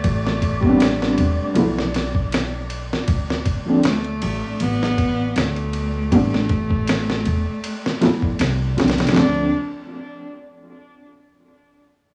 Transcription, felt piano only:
X:1
M:4/4
L:1/16
Q:"Swing 16ths" 1/4=79
K:Ddor
V:1 name="Felt piano"
z3 [G,B,CD]4- [G,B,CD] [F,A,B,E] z6 z | z3 [F,A,CD] z12 | [G,B,CD] z8 z [F,A,B,E] z3 [F,A,CD]2 | [F,A,CD]2 z12 z2 |]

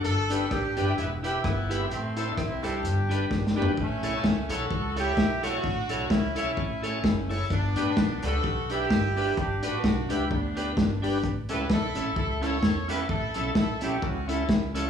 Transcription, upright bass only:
X:1
M:4/4
L:1/8
Q:"Swing" 1/4=129
K:G
V:1 name="Upright bass" clef=bass
G,,,2 A,,, G,,, E,,,2 G,,,2 | A,,,2 B,,, C,, G,,,2 G,,,2 | [K:Amix] A,,, B,,, C,, B,,, C,,2 B,,,2 | A,,, B,,, C,, B,,, A,,,2 F,,,2 |
G,,, A,,, B,,, C,, B,,,2 G,,,2 | G,,, A,,, B,,, C,, D,,2 G,,,2 | A,,, C,, B,,, A,,, C,,2 E,,2 | A,,, B,,, A,,, B,,, C,,2 C,,2 |]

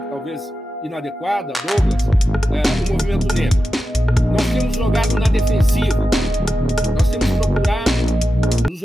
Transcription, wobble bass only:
X:1
M:4/4
L:1/8
Q:"Swing 16ths" 1/4=138
K:G#dor
V:1 name="Wobble bass" clef=bass
z8 | G,,,4 D,,,4 | z2 A,,,4 G,,,2 | G,,,4 D,,,4 |
z F,,,2 z A,,,4 |]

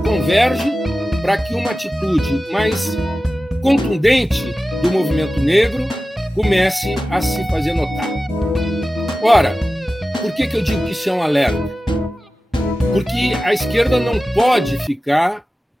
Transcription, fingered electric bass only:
X:1
M:4/4
L:1/16
Q:1/4=113
K:B
V:1 name="Fingered electric bass" clef=bass
E,,2 E,,3 z G,,2 E,2 z F,, z2 D,,2 | E,,2 z E,, F,,2 E,,2 D,,2 E,,2 B,,, z =A,,, ^A,,, | B,,,2 B,,,3 z C,,2 B,,2 z B,,, z2 A,,,2 | B,,,2 z B,,, C,,2 B,,,2 G,,,2 B,,,2 z C,, E,, D,, |
E,,2 E,,3 z F,,2 E,2 z F,, z2 D,,2 | E,,,2 z4 E,,,2 z E,,,2 z3 E,,,2 | B,,,2 B,,,3 z C,,2 B,,2 z B,,, z2 A,,,2 |]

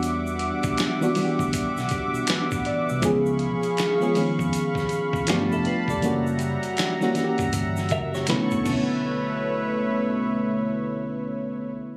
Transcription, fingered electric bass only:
X:1
M:4/4
L:1/16
Q:"Swing 16ths" 1/4=80
K:Bm
V:1 name="Fingered electric bass" clef=bass
E,,3 z4 D,, z B,,,2 z2 A,,, z =C,, | z6 z ^E,, z4 G,,, =F,,, z F,,, | F,,,3 z4 G,,,3 F,,,2 B,,, z B,,,2- | B,,,16 |]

